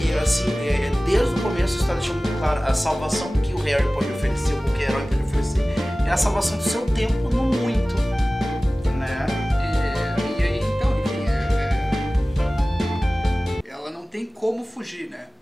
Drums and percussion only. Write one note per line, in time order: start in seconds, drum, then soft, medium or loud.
0.03 kick medium
0.03 crash medium
0.25 kick medium
0.25 closed hi-hat medium
0.47 snare loud
0.47 closed hi-hat medium
0.70 kick medium
0.70 closed hi-hat medium
0.93 kick medium
0.93 closed hi-hat loud
1.15 kick medium
1.15 closed hi-hat medium
1.36 snare loud
1.36 closed hi-hat medium
1.48 snare soft
1.59 kick medium
1.59 closed hi-hat medium
1.81 kick medium
1.81 closed hi-hat medium
2.03 closed hi-hat medium
2.24 snare loud
2.24 closed hi-hat loud
2.46 kick medium
2.46 closed hi-hat medium
2.69 kick medium
2.69 closed hi-hat loud
2.90 closed hi-hat medium
3.13 snare loud
3.13 closed hi-hat medium
3.35 kick medium
3.35 closed hi-hat medium
3.57 closed hi-hat medium
3.78 kick loud
3.78 closed hi-hat medium
4.01 snare loud
4.01 closed hi-hat loud
4.22 kick medium
4.22 closed hi-hat medium
4.33 snare soft
4.45 kick medium
4.45 closed hi-hat loud
4.67 kick medium
4.67 closed hi-hat medium
4.89 snare loud
4.89 closed hi-hat medium
5.11 kick medium
5.11 closed hi-hat medium
5.33 kick medium
5.33 closed hi-hat medium
5.55 kick medium
5.55 closed hi-hat medium
5.77 snare loud
5.77 closed hi-hat loud
5.99 kick medium
5.99 closed hi-hat medium
6.11 snare soft
6.22 kick medium
6.22 closed hi-hat medium
6.43 closed hi-hat medium
6.66 snare loud
6.66 closed hi-hat medium
6.88 kick medium
6.88 closed hi-hat medium
7.09 kick medium
7.09 closed hi-hat medium
7.31 kick medium
7.31 closed hi-hat medium
7.52 snare loud
7.52 closed hi-hat loud
7.74 kick medium
7.74 closed hi-hat medium
7.97 kick medium
7.97 closed hi-hat loud
8.18 kick medium
8.18 closed hi-hat medium
8.41 snare loud
8.41 closed hi-hat medium
8.62 kick medium
8.62 closed hi-hat medium
8.84 kick medium
8.84 closed hi-hat medium
9.07 closed hi-hat medium
9.28 snare loud
9.28 closed hi-hat loud
9.50 kick medium
9.50 closed hi-hat medium
9.73 kick medium
9.73 closed hi-hat loud
9.95 closed hi-hat medium
10.18 snare loud
10.18 closed hi-hat medium
10.29 snare soft
10.39 kick medium
10.39 closed hi-hat medium
10.61 closed hi-hat medium
10.83 kick loud
10.83 closed hi-hat medium
11.06 snare loud
11.06 closed hi-hat loud
11.27 kick medium
11.27 closed hi-hat medium
11.39 snare soft
11.49 kick medium
11.49 closed hi-hat loud
11.71 kick medium
11.71 closed hi-hat medium
11.92 snare loud
11.92 closed hi-hat medium
12.15 kick medium
12.15 closed hi-hat medium
12.36 kick medium
12.36 closed hi-hat medium
12.58 kick loud
12.58 closed hi-hat medium
12.80 snare loud
12.80 closed hi-hat loud
13.02 kick medium
13.02 closed hi-hat medium
13.25 kick medium
13.25 closed hi-hat loud
13.46 closed hi-hat medium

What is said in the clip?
Assim, é, desde o começo a história deixa muito claro a salvação que o Harry pode oferecer, ou qualquer herói pode oferecer, é a salvação do seu tempo no muito. Né? E, e aí, então, enfim, é- é, ela não tem como fugir, né?